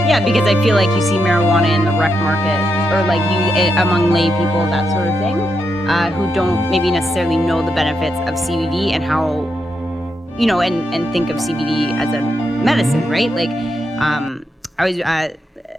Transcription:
Already playing: G#2 D5 F5
0.02 D4
0.23 G#2 F4 C5 D5
0.49 D4
0.70 F4 A#4
0.95 D4
1.16 G#2 F4
1.40 D4 F5
1.63 F4 D#5
1.87 D4 F5
2.10 G2 D#4 G4 D#5
3.13 F4 A5
3.63 D#4
4.11 D#4 C5 G5
4.59 A#4
5.08 D4 C5
5.59 A#4 D#5
6.11 F2 C4 A4 G5
7.18 C4 F5
10.30 A#2 D4 G4 D5
11.38 F4 G5
12.38 A#4 F5
13.36 D5
13.83 G5

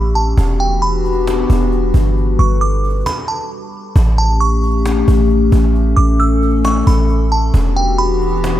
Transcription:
Already playing: A1 A3 C#4 G4 B5
0.15 A5, cajon slap
0.37 E1 E3 B3 D4 F#4 G4, cajon bass
0.60 G5, cajon slap
0.82 B5, cajon slap
1.05 cajon slap
1.12 cajon slap
1.20 cajon slap
1.27 cajon slap
1.50 E1, cajon bass
1.55 cajon slap
1.61 cajon slap
1.66 cajon slap
1.72 cajon slap
1.94 G1, cajon bass
2.16 G3 A4 B4, cajon slap
2.39 G1 C#6, cajon slap
2.61 D6, cajon slap
2.84 cajon slap
2.89 cajon slap
2.95 cajon slap
3.01 cajon slap
3.06 B5, cajon bass, cajon slap
3.28 A5
3.96 A1 A3 C#4 G4, cajon bass
4.18 A5, cajon slap
4.40 C#6, cajon slap
4.63 cajon slap
4.70 cajon slap
4.78 cajon slap
4.86 cajon slap
5.08 A1, cajon bass
5.13 cajon slap
5.19 cajon slap
5.24 cajon slap
5.30 cajon slap
5.52 A1, cajon bass
5.75 A4, cajon slap
5.96 A1 D6, cajon slap
6.19 E6, cajon slap
6.42 cajon slap
6.49 cajon slap
6.57 cajon slap
6.65 C#6, cajon slap
6.87 A1 B5, cajon bass
6.92 cajon slap
6.98 cajon slap
7.04 cajon slap
7.09 cajon slap
7.32 A5, cajon slap
7.54 E1 E3 B3 D4 F#4 G4, cajon bass
7.76 G5, cajon slap
7.98 B5, cajon slap
8.21 cajon slap
8.29 cajon slap
8.36 cajon slap
8.44 cajon slap

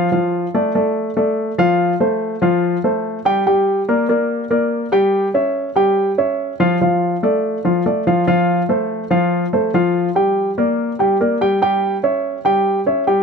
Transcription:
0.12 F3 F4 F5
0.54 A3 A4 D5
0.75 A3 A4 D5
1.17 A3 A4 D5
1.58 F3 F4 F5
2.00 A3 A4 C5
2.42 F3 F4 F5
2.84 A3 A4 C5
3.25 G3 G4 G5
3.47 G3 G4 G5
3.88 A#3 A#4 D5
4.09 A#3 A#4 D5
4.50 A#3 A#4 D5
4.92 G3 G4 G5
5.34 C#4 C#5 E5
5.76 G3 G4 G5
6.18 C#4 C#5 E5
6.60 F3 F4 F5
6.81 F3 F4 F5
7.23 A3 A4 D5
7.65 F3 F4 F5
7.86 A3 A4 D5
8.07 F3 F4 F5
8.27 F3 F4 F5
8.69 A3 A4 C5
9.11 F3 F4 F5
9.53 A3 A4 C5
9.74 F3 F4 F5
10.15 G3 G4 G5
10.58 A#3 A#4 D5
10.99 G3 G4 G5
11.20 A#3 A#4 D5
11.41 G3 G4 G5
11.62 G3 G4 G5
12.03 C#4 C#5 E5
12.45 G3 G4 G5
12.86 C#4 C#5 E5
13.07 G3 G4 G5

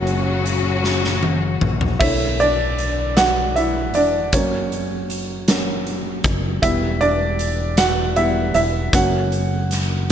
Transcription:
Already playing: F#1 A#2 C#3 F#3 A#3 C#4 F#4 F#5
0.07 closed hi-hat
0.46 closed hi-hat
0.84 snare
1.04 snare
1.23 high tom
1.61 A#1, mid tom
1.81 floor tom
1.99 B1 D3 A3 E4 C#5 E5, kick, crash
2.40 D4 D5, closed hi-hat
2.78 closed hi-hat
3.17 F#4 F#5, snare, closed hi-hat
3.56 E4 E5, closed hi-hat
3.94 E1 D4 D5, closed hi-hat
4.33 F#1 F#3 A#3 C#4 C#5, kick, closed hi-hat
4.72 closed hi-hat
5.10 closed hi-hat
5.48 F#3 A#3 C#4, snare, closed hi-hat
5.87 closed hi-hat
6.24 F#1, kick, closed hi-hat
6.62 E1 G3 B3 E4 E5, kick, closed hi-hat
7.01 D4 D5, closed hi-hat
7.39 closed hi-hat
7.77 F#4 F#5, snare, closed hi-hat
8.16 G3 B3 E4 E5, closed hi-hat
8.54 E1 E4 E5, closed hi-hat
8.93 F#1 F#3 A#3 C#4 F#4 F#5, kick, closed hi-hat
9.32 closed hi-hat
9.71 snare, closed hi-hat

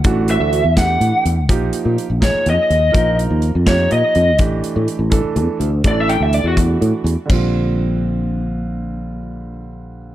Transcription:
0.04 A1 E3 A3 D4 F#4, kick, closed hi-hat
0.28 E5, closed hi-hat
0.40 D2
0.53 closed hi-hat
0.64 E2
0.76 E3 A3 D4 G4 F#5, kick, snare, closed hi-hat
1.00 A2, closed hi-hat
1.25 E2, closed hi-hat
1.49 A#1 F3 A#3 D#4 G4, kick, closed hi-hat
1.73 closed hi-hat
1.85 A#2
1.98 closed hi-hat
2.10 A#1
2.20 F3 A#3 D#4 G#4 C#5, kick, snare, closed hi-hat
2.46 F2 D#5, closed hi-hat
2.70 D#2, closed hi-hat
2.92 A#1 F3 A#3 D#4 A#4, kick, closed hi-hat
3.19 closed hi-hat
3.30 D#2
3.42 closed hi-hat
3.55 F2
3.66 F3 A#3 D#4 G4 C#5, kick, snare, closed hi-hat
3.91 A#2 D#5, closed hi-hat
4.15 F2, closed hi-hat
4.38 A1 E3 A3 D4 G4, kick, closed hi-hat
4.64 closed hi-hat
4.76 A2
4.88 closed hi-hat
4.99 A1
5.10 E3 A3 D4 A4, kick, closed hi-hat
5.25 muted fretless electric bass stroke
5.36 E2, closed hi-hat
5.60 D2, closed hi-hat
5.84 A1 E3 A3 D4 A4 D5, kick, closed hi-hat
6.00 E5
6.09 G5, closed hi-hat
6.20 D2 E5
6.33 D5, closed hi-hat
6.44 E2 F#4
6.57 E3 A3 D4 F#4, kick, closed hi-hat
6.81 A2, closed hi-hat
7.04 E2, closed hi-hat
7.25 D3 G3 C4
7.30 A#1 F4, kick, crash

